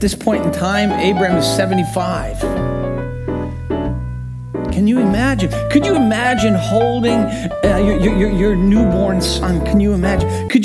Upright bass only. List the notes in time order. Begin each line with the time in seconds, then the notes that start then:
0.06 E2
1.32 A1
2.16 F#1
2.58 E1
3.85 B1
4.68 E2
5.11 A1
6.38 A1
7.50 muted upright bass stroke
7.64 E1
8.76 C2
8.91 C#2
10.17 F#2